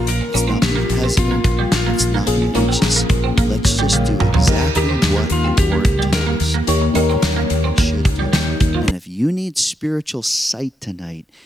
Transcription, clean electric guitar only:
0.21 muted clean electric guitar stroke
0.34 C#4
0.47 C4
0.75 A#3
0.90 muted clean electric guitar stroke
1.04 C4
1.31 A#3
1.45 muted clean electric guitar stroke
1.59 G3
1.86 A#3
2.01 muted clean electric guitar stroke
2.14 A#3
2.42 muted clean electric guitar stroke
2.55 C#4
2.69 C4
2.96 A#3
3.11 muted clean electric guitar stroke
3.24 C4
3.38 A#3
3.65 muted clean electric guitar stroke
3.79 G3
3.93 G3
4.07 muted clean electric guitar stroke
4.34 F3
4.61 muted clean electric guitar stroke
4.76 D#4
4.89 C4
5.17 A#3
5.30 muted clean electric guitar stroke
5.45 C4
5.72 A#3
5.85 muted clean electric guitar stroke
5.99 G3
6.27 A#3
6.40 muted clean electric guitar stroke
6.54 A#3
6.81 muted clean electric guitar stroke
6.95 D#4
7.10 C4
7.36 A#3
7.51 muted clean electric guitar stroke
7.64 C4
7.78 A#3
8.05 muted clean electric guitar stroke
8.19 G3
8.33 G3
8.47 muted clean electric guitar stroke
8.75 F3

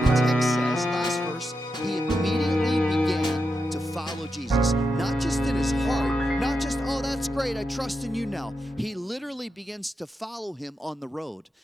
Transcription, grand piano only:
0.01 D#3 G#4
0.07 C#4 F#5
0.12 B4
2.08 A3 B3 D#4 A4
4.50 A#2 A#3 C#4 G#4 C5
5.85 D#5
5.93 G#5
6.01 C6
6.10 D#6
6.20 G#6
6.30 C7
6.42 D#7

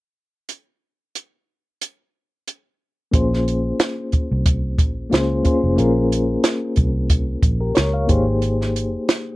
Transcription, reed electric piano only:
3.11 A#3 C#4 F4 G#4 C5
5.10 A#3 C#4 F4 G#4 C5
5.43 A#3 C#4 F4 G#4 C5
5.76 A#3 C#4 F4 G#4 A#4
7.60 G4 A#4
7.75 A#4 C#5
7.94 C#5 F5
8.07 A#3 D#4 G4 G#4 C5

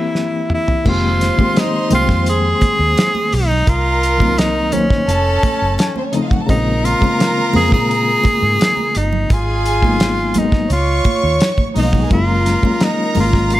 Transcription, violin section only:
0.86 C5 C6
3.68 A#4 A#5
5.08 A4 A5
5.97 C4 C5
6.05 C#4 C#5
6.14 D#4 D#5
6.23 F4 F5
6.31 F#4 F#5
6.41 A4 A5
6.49 A#4 A#5
9.31 G#4 G#5
10.70 C#5 C#6
11.77 D#4 D#5
11.85 F4 F5
11.94 F#4 F#5
12.03 G#4 G#5
12.12 A#4 A#5

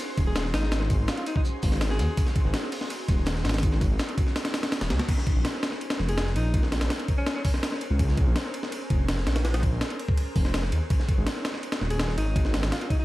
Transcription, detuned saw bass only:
0.18 D#1
0.54 G#1
0.99 G#1
1.63 G#1
2.00 D#2
2.45 G#1
3.09 D#1
3.45 G#1
3.90 G#1
4.81 D#1
4.91 C#2
5.36 A#1
6.00 F1
6.36 A#1
6.81 A#1
7.90 C#2
8.27 A#1
8.90 F1
9.27 A#1
9.72 A#1
10.36 F1
10.72 D#2
11.18 G#1
11.81 D#1
12.18 G#1
12.63 G#1

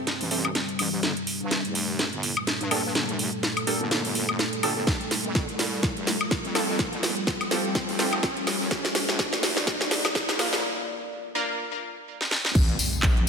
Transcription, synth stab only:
Already playing: C4 E4 G4 A4
0.31 C4 E4 G4 A4
2.71 A#3 D4 G4 A4
3.67 A#3 D4 G4 A4
4.63 A#3 D4 G4 A4
6.55 C4 F4 G4 A4
7.51 C4 F4 G4 A4
7.99 C4 F4 G4 A4
10.39 A#3 D4 F4 A#4
11.35 A#3 D4 F4 A#4

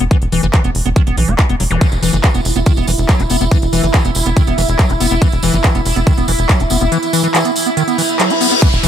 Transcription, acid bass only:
0.00 B3
0.11 E3
0.32 E3
0.43 E3
0.54 E3
0.64 B3
0.86 B3
0.96 D#3
1.07 B3
1.17 E3
1.28 B3
1.39 E4
1.49 B3
1.60 F#3
1.71 E3
1.81 E3
2.03 E3
2.13 E3
2.24 E3
2.34 B3
2.56 B3
2.66 D#3
2.77 B3
2.88 E3
3.09 F#3
3.20 F#4
3.30 B3
3.41 B3
3.52 E3
3.73 E3
3.83 E3
3.94 E3
4.05 B3
4.26 B3
4.37 D#3
4.47 B3
4.58 E3
4.79 F#3
4.90 F#4
5.00 B3
5.11 B3
5.22 E3
5.43 E3
5.54 E3
5.64 E3
5.75 B3
5.96 B3
6.07 D#3
6.17 B3
6.28 E3
6.49 F#3
6.60 F#4
6.71 B3
6.81 B3
6.92 E3
7.13 E3
7.24 E3
7.34 E3
7.45 B3
7.66 B3
7.77 D#3
7.88 B3
7.98 E3
8.20 F#3
8.30 F#4
8.41 B3
8.52 B3
8.62 E3
8.83 E3

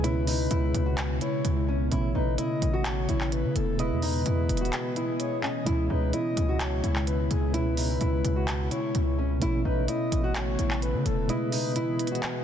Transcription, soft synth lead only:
0.04 B4
1.22 C#5
2.14 B4
2.38 D#5
2.86 C#5
3.32 B4
3.56 A4
3.79 B4
5.20 C#5
5.43 D#5
5.90 B4
6.14 D#5
6.60 C#5
7.07 B4
7.31 G#4
7.54 B4
8.72 C#5
9.65 B4
9.88 D#5
10.36 C#5
10.82 B4
11.06 A4
11.29 B4

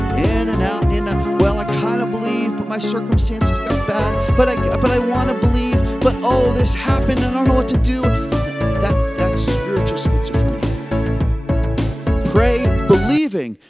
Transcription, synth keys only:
0.10 A3 C#4 F#4 A4
0.53 A3 C#4 F#4 A4
1.11 G#3 C#4 F4 G#4
1.25 G#3 C#4 F4 G#4
1.68 G#3 C#4 F4 G#4
1.83 G#3 C#4 F4 G#4
2.26 G#3 C#4 F4 G#4
2.40 G#3 C#4 F4 G#4
2.84 G#3 C#4 F4 G#4
3.41 A3 C#4 F#4 A4 C#5
3.99 A3 C#4 F#4 A4 E5
4.57 A3 C#4 F#4 A4 C#5
5.14 A3 C#4 F#4 A4 C#5
5.72 A3 C#4 F#4 A4 C#5
6.30 A3 C#4 F#4 A4 C#5 B5
6.59 A5
6.88 A3 C#4 F#4 A4 C#5 E5
7.16 F#5
7.45 A3 C#4 F#4 A4 C#5 E5
8.03 A3 C#4 E4 A4 C#5
8.61 A3 C#4 E4 A4 C#5
9.18 A3 C#4 E4 A4 C#5
9.76 A3 C#4 E4 A4 C#5
10.34 A3 C#4 E4 A4 C#5
10.91 A3 C#4 E4 A4 C#5
11.49 A3 C#4 E4 A4 C#5
12.07 A3 C#4 E4 A4 C#5
12.64 A3 C#4 F#4 A4 C#5

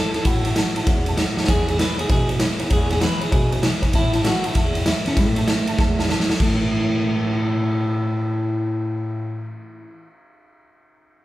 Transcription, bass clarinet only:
0.15 E2
0.25 A2
0.76 A2
0.87 E2
1.37 E2
1.48 E2
1.99 E2
2.10 B2
2.60 B2
2.71 E2
3.32 B2
3.83 B2
3.94 A2
4.44 A2
4.55 E2
5.07 E2
5.17 A2
5.68 A2
5.78 E2
6.30 E2
6.40 A2

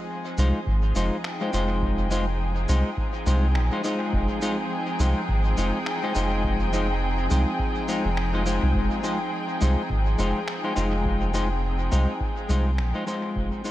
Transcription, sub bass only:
0.38 C2
0.67 G#1
0.96 F1
1.53 F1
2.69 C2
3.26 C2
3.55 A#1
4.13 F1
5.00 C2
5.29 G#1
5.58 F1
6.16 F1
7.31 C2
8.05 F1
8.63 C2
8.75 F1
9.62 C2
9.90 G#1
10.19 F1
10.77 F1
11.92 C2
12.49 C2
12.79 A#1
13.36 F1

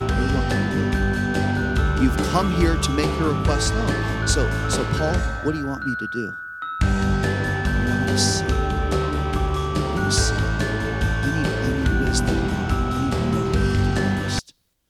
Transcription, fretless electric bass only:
0.09 G1
0.30 G1
0.52 G1
0.73 G1
0.93 G1
1.15 G1
1.36 G1
1.56 C#2
1.76 D2
1.98 D2
2.19 D2
2.40 D2
2.60 D2
3.04 D2
3.24 G#1
3.45 A1
3.66 A1
3.88 A1
4.09 A1
4.29 A1
4.51 A1
4.72 A1
4.94 D2
6.81 G1
7.03 G1
7.23 G1
7.45 G1
7.65 G1
7.87 G1
8.08 G1
8.29 E2
8.49 D2
8.71 D2
8.91 D2
9.12 D2
9.34 D2
9.75 D2
9.97 G1
10.17 A1
10.39 A1
10.59 A1
10.81 A1
11.02 A1
11.23 A1
11.44 A1
11.65 D2
11.86 E1
12.07 E1
12.28 E1
12.49 E1
12.70 E1
13.12 E1
13.33 E1
13.54 G1
13.74 G1
13.97 G1
14.17 G1

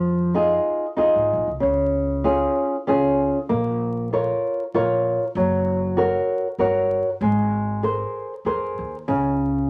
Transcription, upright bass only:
Already playing: F2
0.98 F2
1.16 G#1
1.33 A#1
1.48 C2
1.63 C#2
2.88 C#2
3.50 A#1
4.74 A#1
5.35 F#1
6.58 G1
7.21 G#1
8.45 F2
8.79 D#2
9.08 C#2

